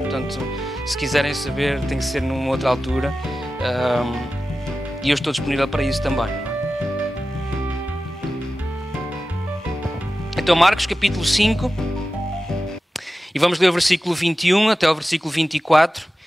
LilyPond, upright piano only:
\new Staff \with { instrumentName = "Upright piano" } { \time 4/4 \key g \major \tempo 4 = 169 << { r1 | r1 | r1 | r2. g''4 |
r1 | r1 | r1 | r1 |
r1 | } \\ { r4 <b d' g'>8 r4. <b d' g'>8 r8 | r4 <c' e' g'>8 r4. <c' e' g'>8 r8 | r4 <a d' fis'>8 r4. <a d' fis'>8 r8 | r4 <b d' g'>8 r4. <b d' g'>8 r8 |
r4 <b d' g'>8 r4. <b d' g'>8 r8 | r4 <c' e' g'>8 r4. <c' e' g'>8 r8 | r4 <a d' fis'>8 r4. <a d' fis'>8 r8 | r4 <b d' g'>8 r4. <b d' g'>8 r8 |
r4 <b d' g'>8 r4. <b d' g'>8 r8 | } >> }